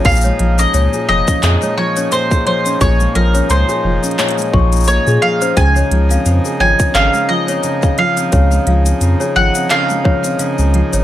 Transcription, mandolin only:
X:1
M:4/4
L:1/16
Q:"Swing 16ths" 1/4=87
K:Db
V:1 name="Mandolin"
f3 e3 e4 d2 c2 c2 | d2 B2 c8 d2 f2 | a6 a2 f2 e4 f2- | f4 z2 g2 f6 z2 |]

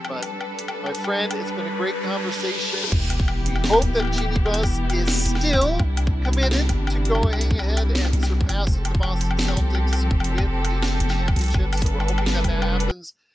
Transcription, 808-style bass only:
X:1
M:4/4
L:1/8
Q:"Swing 16ths" 1/4=167
K:Ephr
V:1 name="808-style bass" clef=bass
z8 | z8 | E,,,4- E,,, D,,,3 | E,,,4- E,,, E,,,2 D,,, |
C,,4- C,, G,,,3 | C,,4- C,, C,,2 G,,, | F,,,4- F,,, C,,3 | F,,,4- F,,, F,,,2 C,, |
G,,,4- G,,, F,,,3 |]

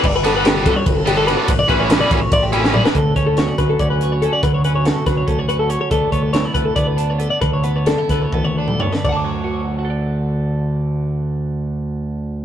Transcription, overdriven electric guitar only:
X:1
M:7/8
L:1/8
Q:1/4=142
K:D
V:1 name="Overdriven electric guitar"
z [D,G,B,D] [D,G,B,D] z2 [D,G,B,D] [D,G,B,D] | z [E,G,CE] [E,G,CE] z2 [E,G,CE] [E,G,CE] | z6 z | z6 z |
z6 z | z6 z | z6 z | z6 z |]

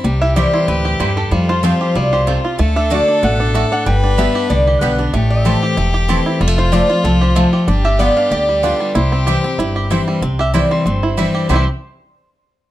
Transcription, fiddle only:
X:1
M:4/4
L:1/8
Q:"Swing" 1/4=189
K:C
V:1 name="Fiddle"
G8 | F8 | A8 | B6- B z |
G8 | F8 | G8 | G6- G z |
z8 | z8 |]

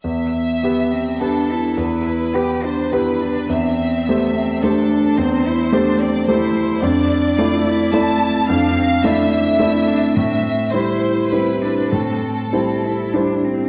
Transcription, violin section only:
X:1
M:3/4
L:1/8
Q:1/4=106
K:Am
V:1 name="Violin section"
e4 A2 | B3 c B2 | e4 A2 | c3 d c2 |
d4 a2 | f2 e4 | e2 c2 B2 | A4 z2 |]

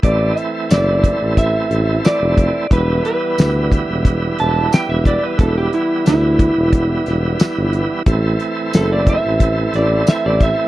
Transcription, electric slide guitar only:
X:1
M:4/4
L:1/16
Q:1/4=90
K:Em
V:1 name="Electric slide guitar"
d2 e2 d4 e4 d4 | B2 B4 z4 a2 g e d B | A G E2 E12 | z4 A d e4 d2 e d e2 |]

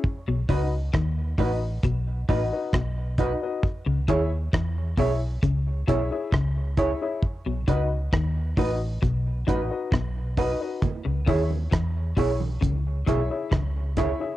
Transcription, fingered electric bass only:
X:1
M:4/4
L:1/16
Q:1/4=67
K:C#m
V:1 name="Fingered electric bass" clef=bass
z B,,, C,,2 D,,2 A,,,2 B,,,2 A,,, z B,,,3 z | z C,, D,,2 E,,2 B,,,2 C,,2 B,,, z C,,3 z | z B,,, C,,2 D,,2 A,,,2 B,,,2 A,,, z B,,,3 z | z C,, D,,2 E,,2 B,,,2 C,,2 B,,, z C,,3 z |]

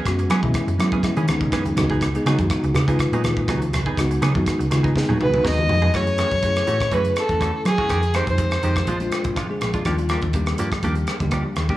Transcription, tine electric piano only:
X:1
M:4/4
L:1/16
Q:"Swing 16ths" 1/4=122
K:C#m
V:1 name="Tine electric piano"
[G,B,CF]2 z [G,B,CE]2 z [G,B,CE]2 [G,B,CE]2 [G,B,CD]4 [G,B,DF]2 | z [G,B,DG] [G,B,DF]2 [G,B,DF]2 z [G,D^EB]6 z3 | [G,B,DF]2 z [G,B,DF]2 z [G,B,D^E]2 [G,B,DG]2 [G,B,DF]6 | [A,CEG]3 z [A,CEG]3 z [A,CEG]2 z [A,CEA]3 z [A,CEG] |
z2 [_A,=C_E=G]3 z [A,CEG]2 z [^G,^B,=D^E]3 z [G,B,D^G]2 z | [=G,^A,=D^E]3 z [G,A,D=G]3 z [G,A,DG]2 z [G,A,DG]3 z [G,A,DG] |]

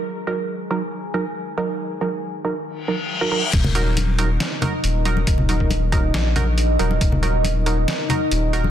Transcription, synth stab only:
X:1
M:4/4
L:1/16
Q:1/4=138
K:Ebm
V:1 name="Synth stab"
[G,EB]2 [G,EB]4 [G,EB] z3 [G,EB] z3 [G,EB]2- | [G,EB]2 [G,EB]4 [G,EB] z3 [G,EB] z2 [G,EB] [G,EB] z | z2 [G,EB]4 [G,EB] z3 [G,EB] z3 [G,EB]2- | [G,EB]2 [G,EB]4 [G,EB] z3 [G,EB] z3 [G,EB]2- |
[G,EB]2 [G,EB]4 [G,EB] z3 [G,EB] z3 [G,EB]2 |]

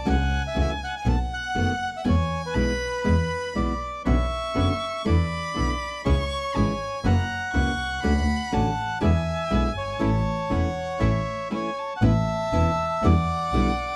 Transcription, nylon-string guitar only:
X:1
M:4/4
L:1/8
Q:1/4=120
K:A
V:1 name="Nylon-string guitar"
[C,E,A,CF] z [C,E,A,CF] z [B,,^D,A,B,F] z [B,,D,A,B,F] z | [B,,E,G,B,E] z [B,,E,G,B,E] z [B,,E,G,B,E] z [B,,E,G,B,E] z | [B,,D,B,CF] z [B,,D,B,CF] z [D,A,B,E] z [D,A,B,E] z | [C,E,G,CE] z [C,E,G,CE] z [C,E,^A,CF] z [C,E,A,CF] z |
[D,A,CF] z [D,A,CF] z [B,,D,G,B,E] z [B,,D,G,B,E] z | [E,A,CE] z [E,A,CE] z [E,A,CE] z [E,A,CE] z | [E,B,CE] z [E,B,CE] z [B,,D,=G,B,E] z [B,,D,G,B,E] z |]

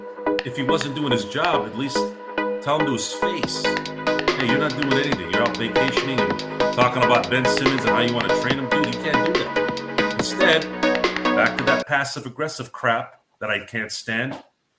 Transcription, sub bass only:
X:1
M:4/4
L:1/8
Q:"Swing 16ths" 1/4=142
K:G#m
V:1 name="Sub bass" clef=bass
z8 | z8 | G,,,2 G,,,6 | z B,,,3 G,,,4 |
G,,,2 G,,,6 | z B,,,3 F,,,4 | B,,,2 B,,,6 |]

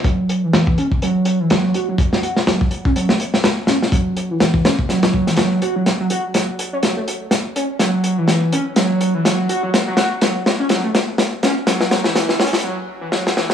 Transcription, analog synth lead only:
X:1
M:4/4
L:1/16
Q:"Swing 16ths" 1/4=124
K:E
V:1 name="Analog synth lead" clef=bass
F,3 E,3 C z F,3 E, F,2 F F, | z F, F z F, z2 C F, A, z4 C z | F,3 E,3 C z F,3 E, F,2 F F, | z F, F z F, z2 C F, A, z4 C z |
F,3 E,3 C z F,3 E, F,2 F F, | z F, F z F, z2 C F, A, z4 C z | F,3 E,3 C z F, z2 E, F, z E, F, |]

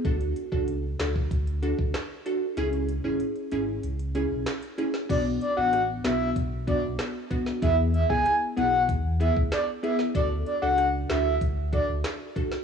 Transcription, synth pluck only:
X:1
M:4/4
L:1/16
Q:1/4=95
K:Bdor
V:1 name="Synth pluck"
[DFA] z2 [DFA] z2 [DFA] z3 [DFA] z3 [DFA] z | [CEG] z2 [CEG] z2 [CEG] z3 [CEG] z3 [CEG] z | [B,DF] z2 [B,DF] z2 [B,DF] z3 [B,DF] z3 [B,DF] z | [B,EG] z2 [B,EG] z2 [B,EG] z3 [B,EG] z3 [B,EG] z |
[DFA] z2 [DFA] z2 [DFA] z3 [DFA] z3 [DFA] z |]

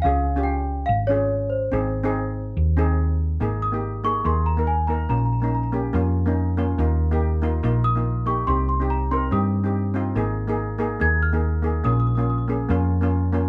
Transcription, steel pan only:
X:1
M:4/4
L:1/16
Q:"Swing 16ths" 1/4=142
K:Ab
V:1 name="Steel pan"
[DFA]2 z [DFG]4 z3 [DFA]4 z2 | [CEA]2 z [CEA]4 z3 [CEA]4 z2 | [B,EA]2 z [B,EG]2 z [B,EA] z [B,EA]2 z [B,EB]2 z [B,EB] z | [B,DF]2 z [B,DE]2 z [B,DG] z [B,DF]2 z [B,DE]2 z [B,DF] z |
[B,EF]2 z [B,EG]2 z [B,EF] z [B,EF]2 z [B,EF]2 z [B,EG] z | [CEG]2 z [CEG]2 z [CEB] z [CEG]2 z [CEG]2 z [CEF] z | [B,EA]2 z [B,EA]2 z [B,EA] z [B,EA]2 z [B,EA]2 z [B,EA] z | [B,DF]2 z [B,DF]2 z [B,DA] z [B,DF]2 z [B,DF]2 z [B,DF] z |]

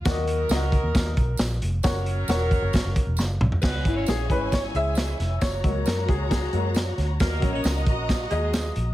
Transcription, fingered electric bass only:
X:1
M:4/4
L:1/16
Q:1/4=134
K:C#dor
V:1 name="Fingered electric bass" clef=bass
D,,4 C,,3 D,, D,,2 B,,,2 A,,,2 ^E,,,2 | F,,,4 E,,,3 F,,, G,,, F,,, z E,,, F,,,2 ^B,,, z | C,,2 G,,,2 A,,,2 G,,,4 C,,4 ^E,,,2 | F,,,2 C,,2 F,,2 C,,4 F,,4 =D,,2 |
D,,2 A,,,2 C,,2 A,,,4 D,,4 A,,,2 |]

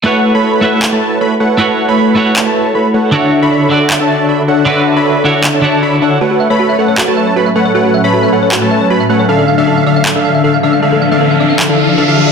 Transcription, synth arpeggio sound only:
X:1
M:4/4
L:1/16
Q:1/4=156
K:A
V:1 name="Synth arpeggio sound"
z16 | z16 | z16 | z16 |
F F e c F e A c F F e c F e A c | F F e c F e A c F F e c F e A c | A A =f e A f d e A A f e A f d e | A A =f e A f d e A A d d A e e d |]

